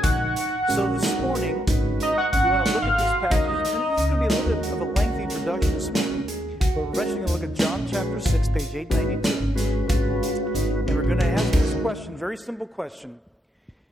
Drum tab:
CC |----------|----------|----------|----------|
HH |x-x-x-x-x-|x-x-x-x-x-|x-x-x-x-x-|x-x-x-x-x-|
SD |------o---|------o-o-|--o---o---|--o-o-o---|
BD |o---------|o---o-----|o---------|o---o-----|

CC |----------|----------|----------|x---------|
HH |x-x-x-x-x-|x-x-x-x-x-|x-x-x-----|----------|
SD |------o---|------o-o-|---------o|----------|
BD |o---------|o---o-----|o-----o-o-|o---------|